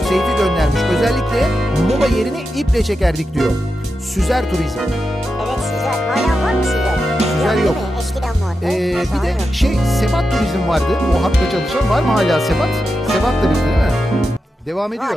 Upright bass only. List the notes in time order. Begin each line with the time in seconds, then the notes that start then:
0.02 C#2
0.59 B1
0.71 G#1
1.05 A1
1.41 G#1
2.10 D#2
2.80 D#2
3.36 A1
3.49 G#1
3.84 C2
4.18 C#2
4.76 muted upright bass stroke
4.87 G#1
5.56 G#1
6.27 C2
6.96 D#2
7.65 C2
8.35 F2
8.91 C3
9.04 C2
9.61 C2
9.73 A#1
10.41 C#2
10.76 C#2
11.11 D#2
11.68 muted upright bass stroke
11.81 A#1
12.50 G#1
13.20 F1
13.88 A#1
14.23 A#2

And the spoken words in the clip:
Seyfi göndermiş. Özellikle mola yerini iple çekerdik diyor. Süzer turizm. Evet Süzer. Hala var mı Süzer? Süzer yok. yok. Eskiden vardı. Ee, Şu bir de yok. şey Sebat Turizm vardı. O hatta çalışan var mı hala Sebat? Sebat da bitti değil mi? Devam ediyor.